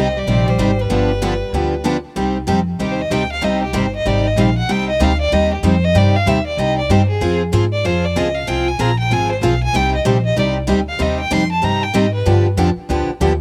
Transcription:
Already playing: upright bass C2, steel-string acoustic guitar C4
0.00 violin D#5
0.17 steel-string acoustic guitar G3, violin D5
0.27 upright bass A#1, steel-string acoustic guitar C3 G3 C4 D#4 G4
0.48 steel-string acoustic guitar G3, violin C5
0.58 upright bass G#1, steel-string acoustic guitar C3 G3 C4 D#4 G4
0.79 steel-string acoustic guitar G3, violin B4
0.90 upright bass G1, steel-string acoustic guitar D3 F3 B3 D4 G4
1.22 steel-string acoustic guitar D3 F3 B3 D4 G4
1.52 upright bass D2, steel-string acoustic guitar D3 F3 B3 D4 G4
1.84 steel-string acoustic guitar D3 F3 B3 D4 G4
2.16 upright bass C2, steel-string acoustic guitar C3 G3 C4 D#4 G4
2.47 upright bass F2, steel-string acoustic guitar C3 G3 C4 D#4 G4
2.79 upright bass D#2, steel-string acoustic guitar C3 G3 C4 D#4 G4, violin G4
2.92 violin C5
3.01 violin D#5
3.10 upright bass D2, steel-string acoustic guitar C3 G3 C4 D#4 G4, violin G5
3.32 violin F5
3.41 upright bass C2, steel-string acoustic guitar C3 G3 C4 D#4 G4, violin D#5
3.64 violin G4
3.73 upright bass G1, steel-string acoustic guitar C3 G3 C4 D#4 G4
3.77 violin C5
3.96 violin D#5
4.05 upright bass G#1, steel-string acoustic guitar C3 G3 C4 D#4 G4, violin D5
4.27 violin D#5
4.36 upright bass A#1, steel-string acoustic guitar C3 G3 C4 D#4 G4
4.40 violin F5
4.58 violin F#5
4.68 upright bass C2, steel-string acoustic guitar C3 G3 C4 D#4 G4, violin G5
4.89 violin D#5
5.00 upright bass D2, steel-string acoustic guitar C3 G3 C4 D#4 G4, violin F5
5.21 violin D5
5.32 upright bass D#2, steel-string acoustic guitar C3 G3 C4 D#4 G4, violin D#5
5.54 violin G4
5.63 upright bass F2, steel-string acoustic guitar C3 G3 C4 D#4 G4
5.67 violin C5
5.84 violin D#5
5.95 upright bass G2, steel-string acoustic guitar C3 G3 C4 D#4 G4, violin D5
6.16 violin F5
6.26 upright bass D#2, steel-string acoustic guitar C3 G3 C4 D#4 G4, violin E5
6.47 violin D5
6.57 upright bass C2, steel-string acoustic guitar C3 G3 C4 D#4 G4, violin D#5
6.79 violin D5
6.89 upright bass G2, steel-string acoustic guitar C3 G3 C4 D#4 G4, violin C5
7.09 violin G#4
7.21 upright bass F2, steel-string acoustic guitar F3 C4 F4 G#4
7.53 upright bass G#2, steel-string acoustic guitar F3 C4 F4 G#4
7.73 violin D5
7.85 upright bass F2, steel-string acoustic guitar F3 C4 F4 G#4, violin C5
8.05 violin D5
8.16 upright bass C#2, steel-string acoustic guitar F3 C4 F4 G#4, violin D#5
8.35 violin F5
8.47 upright bass C2, steel-string acoustic guitar F3 C4 F4 G#4, violin G5
8.68 violin G#5
8.79 upright bass A#1, steel-string acoustic guitar F3 C4 F4 G#4, violin A#5
8.99 violin G5
9.10 upright bass G#1, steel-string acoustic guitar F3 C4 F4 G#4, violin G#5
9.31 violin C5
9.41 upright bass B1, steel-string acoustic guitar F3 C4 F4 G#4, violin F5
9.63 violin G#5
9.73 upright bass C2, steel-string acoustic guitar C3 G3 C4 D#4 G4, violin G5
9.95 violin D#5
10.05 upright bass A#1, steel-string acoustic guitar C3 G3 C4 D#4 G4, violin C5
10.26 violin D#5
10.36 upright bass C2, steel-string acoustic guitar C3 G3 C4 D#4 G4, violin D5
10.67 upright bass D2, steel-string acoustic guitar C3 G3 C4 D#4 G4
10.89 violin F5
10.99 upright bass D#2, steel-string acoustic guitar C3 G3 C4 D#4 G4, violin D#5
11.20 violin G5
11.31 upright bass F2, steel-string acoustic guitar C3 G3 C4 D#4 G4, violin C6
11.52 violin A5
11.62 upright bass G2, steel-string acoustic guitar C3 G3 C4 D#4 G4, violin A#5
11.83 violin G5
11.94 upright bass G#2, steel-string acoustic guitar C3 G3 C4 D#4 G4, violin D#5
12.14 violin B4
12.26 upright bass G2, steel-string acoustic guitar D3 F3 B3 D4 G4
12.57 upright bass F2, steel-string acoustic guitar D3 F3 B3 D4 G4
12.76 muted upright bass stroke
12.89 upright bass D2, steel-string acoustic guitar D3 F3 B3 D4 G4
13.08 muted upright bass stroke
13.20 upright bass D#2, steel-string acoustic guitar D3 F3 B3 D4 G4

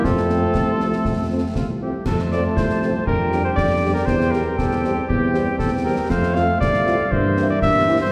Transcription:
0.03 tuba F2, trombone section F3 A3, euphonium C4, woodwind section F4, cornet A4, concert bass drum, snare
0.17 snare
0.29 french horn section F3 A3 C4, snare
0.54 tuba C2, concert bass drum, snare
0.80 french horn section F3 A3 C4, snare
0.93 snare
1.05 tuba F2, concert bass drum, snare
1.32 french horn section F3 A3 C4
1.55 tuba C2, cornet F4, concert bass drum, snare
1.81 french horn section F3 A3 C4, cornet G4
2.06 tuba F2, trombone section F3 A3, woodwind section F4 A5, cornet A4, concert bass drum, snare, crash
2.19 snare
2.32 french horn section F3 A3 C4, cornet D5, snare
2.56 tuba C2, cornet C5, concert bass drum, snare
2.69 snare
2.82 french horn section F3 A3 C4, snare
3.06 tuba F2, trombone section G3 D4, woodwind section G4 G5, cornet A#4, concert bass drum
3.32 french horn section G3 D4 G4, snare
3.44 cornet C5
3.56 tuba F2, cornet D5, concert bass drum, snare
3.83 french horn section G3 D4 G4
3.94 cornet A#4
4.06 tuba E2, trombone section G3 C4, woodwind section G4 G5, cornet C5, concert bass drum, snare
4.21 snare
4.32 french horn section G3 C4 G4, cornet A#4, snare
4.57 tuba E2, cornet A4, concert bass drum, snare
4.71 snare
4.84 french horn section G3 C4 G4, snare
5.08 tuba E2, cornet G4, concert bass drum
5.34 french horn section G3 C4 G4, snare
5.59 tuba E2, cornet A4, concert bass drum, snare
5.84 french horn section G3 C4 G4, cornet A#4
6.09 tuba F2, trombone section F3 A3, woodwind section A4 F5, cornet C5, concert bass drum, snare, crash
6.23 snare
6.35 french horn section A3 C4 F4, cornet F5, snare
6.60 tuba C2, cornet D5, concert bass drum, snare
6.73 snare
6.86 french horn section A3 C4 F4, snare
7.10 tuba G2, trombone section E3 A#3, woodwind section A#4 E5, cornet C5, concert bass drum
7.37 french horn section A#3 C4 E4, snare
7.50 cornet D5
7.62 tuba G2, cornet E5, concert bass drum, snare
7.87 french horn section A#3 C4 E4
8.01 cornet C5

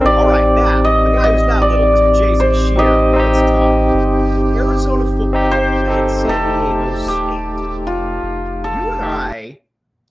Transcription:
0.01 sub bass A1, tine electric piano C4 D#4
0.05 synth texture G4, tine electric piano G4, hammered dulcimer D5
0.84 hammered dulcimer D#5
1.24 hammered dulcimer D#5
1.62 hammered dulcimer D5
2.40 hammered dulcimer C5
2.76 tine electric piano C4 D#4 G4, hammered dulcimer D#5
3.13 tine electric piano C4 D#4
3.19 tine electric piano G4
3.94 sub bass G1
5.33 tine electric piano C4 D#4 G4
5.51 hammered dulcimer C5
5.87 tine electric piano C4 D#4 A4
6.25 sub bass F1, tine electric piano A3 D#4
6.29 tine electric piano G4, hammered dulcimer A4
7.05 sub bass D#1, hammered dulcimer G4
7.84 sub bass F1, hammered dulcimer F4
8.23 sub bass F1
8.64 hammered dulcimer A4
9.00 tine electric piano A3 D#4 G4

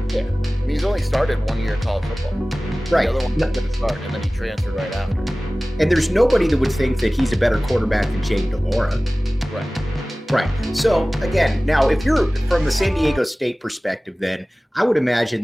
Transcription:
Already playing: upright bass F#1, tine electric piano A3 C#4 E4 F#4, synth texture B4
0.10 closed hi-hat
0.28 upright bass F#1
0.44 closed hi-hat
0.79 closed hi-hat
0.97 upright bass F#1, closed hi-hat
1.14 snare, closed hi-hat
1.48 snare, closed hi-hat
1.68 snare
1.82 upright bass E1, kick, closed hi-hat
2.03 snare
2.17 upright bass E1, closed hi-hat
2.32 tine electric piano G3 B3
2.36 upright bass E1, tine electric piano D4
2.40 tine electric piano F#4
2.51 snare, closed hi-hat
2.72 snare
2.86 closed hi-hat
3.05 upright bass E1
3.20 closed hi-hat
3.39 closed hi-hat
3.54 closed hi-hat
3.74 closed hi-hat
3.89 upright bass E2, snare, closed hi-hat
4.09 snare
4.23 upright bass E1, kick, closed hi-hat
4.58 kick, closed hi-hat
4.78 snare
4.92 upright bass E1, closed hi-hat
5.08 tine electric piano G3 B3, kick
5.12 upright bass E1, tine electric piano D4
5.17 tine electric piano F#4
5.27 snare, closed hi-hat
5.61 closed hi-hat
5.81 upright bass E1
5.96 closed hi-hat
6.30 closed hi-hat
6.49 upright bass E1, closed hi-hat
6.65 snare, closed hi-hat
6.99 closed hi-hat
7.19 snare
7.33 upright bass F#1, kick, closed hi-hat
7.54 snare
7.68 upright bass F#1, closed hi-hat
7.84 tine electric piano A3 C#4
7.88 upright bass F#1, tine electric piano E4
7.93 tine electric piano F#4
8.03 snare, closed hi-hat
8.23 snare
8.37 closed hi-hat
8.58 upright bass F#1
8.72 closed hi-hat
8.91 closed hi-hat
9.06 closed hi-hat
9.26 closed hi-hat
9.41 upright bass F#2, snare, closed hi-hat
9.62 snare
9.75 upright bass F#1, snare, closed hi-hat
9.96 snare
10.10 closed hi-hat
10.28 snare, closed hi-hat
10.44 upright bass F#1, snare
10.59 tine electric piano A3 C#4
10.63 upright bass F#1, tine electric piano E4, closed hi-hat
10.68 tine electric piano F#4
10.78 snare, closed hi-hat
11.13 snare, closed hi-hat
11.32 upright bass F#1, snare
11.47 closed hi-hat, reverse cymbal
11.82 closed hi-hat
12.01 upright bass F#1, closed hi-hat
12.16 closed hi-hat
12.36 closed hi-hat
12.51 closed hi-hat
12.70 closed hi-hat
12.80 muted trumpet E4
12.85 upright bass E1, muted trumpet D4, kick, closed hi-hat
13.05 snare

